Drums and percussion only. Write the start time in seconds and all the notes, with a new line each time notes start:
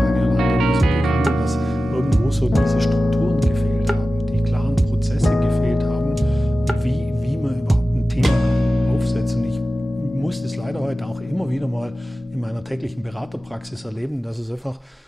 0.80 kick, closed hi-hat
1.25 cross-stick, closed hi-hat
2.12 kick, closed hi-hat
2.55 kick, closed hi-hat
3.42 kick, closed hi-hat
3.87 cross-stick, closed hi-hat
4.78 kick, closed hi-hat
5.24 kick, closed hi-hat
6.17 closed hi-hat
6.67 cross-stick, closed hi-hat
7.70 kick, closed hi-hat
8.23 kick, snare, crash